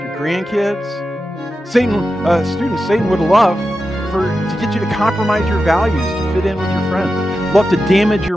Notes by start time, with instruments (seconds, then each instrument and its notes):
Already playing: harp C#3 F3 A3 C4 F4, french horn section C#3, trumpet section F4, clarinet C5, oboe C5
0.15 clarinet A4, oboe A4
0.28 oboe B4, clarinet B4
0.37 harp C#3
0.42 harp G#3, oboe C5, clarinet C5
0.46 harp C#4
0.51 harp F4
0.56 clarinet C#5, oboe C#5
0.96 french horn section C#3
1.17 french horn section F3
1.36 french horn section D#3, oboe C#4, clarinet C#4, violin section C#5, flute section C#5
1.51 oboe D#4, clarinet D#4, flute section D#5, violin section D#5
1.57 french horn section C#3
1.64 clarinet F4, oboe F4, flute section F5, violin section F5
1.76 double bass section F#1, cello section F#2, harp F#2, french horn section F#3 C#4, viola section A#3, violin section C#4 F#5, clarinet F#4, oboe F#4, trumpet section A#4, flute section F#5
1.88 harp C#3
1.97 viola section F#3 C#4, violin section A#3 F#4, harp A#3
2.08 harp C#4
2.17 double bass section F#1, cello section F#2, french horn section F#3 C#4, viola section A#3, violin section C#4 F#5, oboe F#4, clarinet F#4, harp F#4, trumpet section A#4, flute section F#5
2.29 harp A#4
2.38 viola section F#3 C#4, violin section A#3 F#4, harp C#5
2.49 harp F#5
2.56 double bass section F#1, cello section F#2, french horn section F#3 C#4, viola section A#3, violin section C#4 A#5, clarinet A#4, oboe A#4, trumpet section A#4, harp C#5, flute section A#5
2.70 harp A#4
2.76 viola section F#3 C#4, violin section A#3 F#4, harp F#4
2.89 harp A#3
2.97 double bass section C#2, cello section C#2, timpani C#3, harp C#3, viola section D#3 G#3, french horn section F3 D#4, violin section D#4 F4 G#5, oboe G#4, clarinet G#4, trumpet section C#5, flute section G#5
3.08 harp G#3
3.17 viola section D#3 F3, violin section C#4 F4, harp C#4
3.29 harp D#4
3.38 double bass section C#2, cello section C#2, viola section D#3 G#3, violin section D#4 F4, harp F4
3.50 harp C#5
3.57 viola section D#3 F3, violin section C#4 F4 C#6, clarinet C#5, oboe C#5, harp D#5, flute section C#6
3.69 harp F5
3.77 cello section C#2, double bass section C#2, viola section D#3 G#3, clarinet C#4, oboe C#4, violin section D#4 F4 C#5, french horn section D#4, trumpet section C#5, flute section C#5, harp D#5
3.81 french horn section F3
3.89 clarinet F4, oboe F4, harp C#5, flute section F5, violin section F5
3.98 viola section D#3 F3, violin section C#4 F4, harp F4
4.03 clarinet F#4, oboe F#4, flute section F#5, violin section F#5
4.10 harp C#4
4.16 double bass section G#1, cello section G#2, harp G#2, french horn section D#3 D#4, viola section G#3, violin section D#4 G#5, clarinet G#4, oboe G#4, trumpet section B4, flute section G#5
4.29 harp D#3
4.37 viola section D#3 B3, violin section B3 G#4, harp B3
4.50 harp D#4
4.58 double bass section G#1, cello section G#2, french horn section D#3 D#4, viola section G#3, violin section D#4 G#5, clarinet G#4, oboe G#4, harp G#4, trumpet section B4, flute section G#5
4.70 harp B4
4.77 viola section D#3 B3, violin section B3 G#4, harp D#5
4.90 harp G#5
4.97 double bass section G#1, cello section G#2, french horn section D#3 D#4, viola section G#3, violin section D#4 B5, oboe B4, trumpet section B4, clarinet B4, harp D#5, flute section B5
5.09 harp B4
5.18 viola section D#3 B3, violin section B3 G#4, harp G#4
5.29 harp B3
5.36 cello section D#2, double bass section D#2, harp D#3, viola section F#3, french horn section F#3 D#4, violin section D#4 F#4 A#5, oboe A#4, clarinet A#4, trumpet section A#4, flute section A#5
5.48 harp A#3
5.57 viola section D#3, violin section A#3 D#4, harp D#4
5.68 harp F#4
5.77 cello section D#2, double bass section D#2, viola section F#3, violin section D#4 F#4, harp A#4
5.88 harp D#5
5.96 viola section D#3, violin section A#3 D#4 D#6, clarinet D#5, oboe D#5, harp F#5, flute section D#6
6.08 harp A#5
6.17 double bass section D#2, cello section D#2, viola section F#3, violin section D#4 F#4, harp F#5
6.28 harp D#5
6.37 viola section D#3, violin section A#3 D#4
6.47 harp D#4
6.56 double bass section F#1, harp F#2, cello section F#2, viola section F#3, french horn section F#3 C#4, violin section C#4 F#4 F#5, clarinet F#4, oboe F#4, trumpet section A#4, flute section F#5
6.67 harp C#3
6.76 viola section C#3 A#3, violin section A#3 A#4, harp A#3
6.88 harp C#4
6.96 double bass section F#1, cello section F#2, viola section F#3, french horn section F#3 C#4, violin section C#4 F#4 F#5, oboe F#4, clarinet F#4, harp F#4, trumpet section A#4, flute section F#5
7.08 harp A#4
7.15 viola section C#3 A#3, violin section A#3 A#4, harp C#5
7.28 harp F#5
7.34 double bass section F#1, cello section F#2, viola section F#3, french horn section F#3 C#4, violin section C#4 F#4 A#5, clarinet A#4, trumpet section A#4, oboe A#4, harp C#5, flute section A#5
7.47 harp A#4
7.55 viola section C#3 A#3, violin section A#3 A#4, harp F#4
7.67 harp A#3
7.75 double bass section C#2, cello section C#2, timpani C#3, harp C#3, viola section D#3 F3, french horn section F3 D#4, violin section C#4 D#4, clarinet G#4, oboe G#4, trumpet section G#4, flute section G#5
7.79 violin section G#5
7.87 harp G#3
7.95 viola section C#3 D#3, violin section G#3 C#4, harp C#4
8.06 harp D#4
8.14 cello section C#2, double bass section C#2, viola section D#3 F3, french horn section F3 D#4, violin section C#4 D#4 G#5, harp F4, clarinet G#4, trumpet section G#4, oboe G#4, flute section G#5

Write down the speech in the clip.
your grandkids. Satan, uh, students, Satan would love for to get you to compromise your values to fit in with your friends. Love to damage your